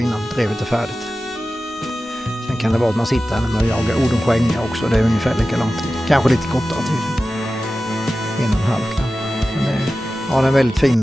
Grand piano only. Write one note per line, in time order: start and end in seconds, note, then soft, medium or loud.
0.01 0.90 G#3 medium
0.47 1.35 D#4 soft
0.91 1.78 G#3 soft
1.36 1.80 D#4 soft
1.81 2.70 B3 soft
2.26 3.14 F#4 soft
2.71 3.58 B3 soft
3.16 3.59 F#4 soft
3.61 4.48 E3 medium
4.06 4.94 B3 medium
4.50 5.38 E3 medium
4.95 5.82 B3 medium
5.39 6.27 E3 medium
5.84 6.73 B3 soft
6.29 7.16 E3 medium
6.74 7.18 B3 soft
7.18 9.85 A3 medium
7.63 8.51 F#4 medium
8.07 8.96 E4 medium
8.52 9.41 F#4 soft
8.97 10.73 E4 soft
9.42 10.30 F#4 medium
9.87 10.74 A3 medium
10.32 10.75 F#4 medium
10.77 10.94 E3 medium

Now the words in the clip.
innan drevet är färdigt. Sen kan det vara att man sitter med och jagar Odenskänga också. Det är ungefär lika lång tid. Kanske lite kortare tid. En och en halv kanske. Men det är, ja, det är en väldigt fin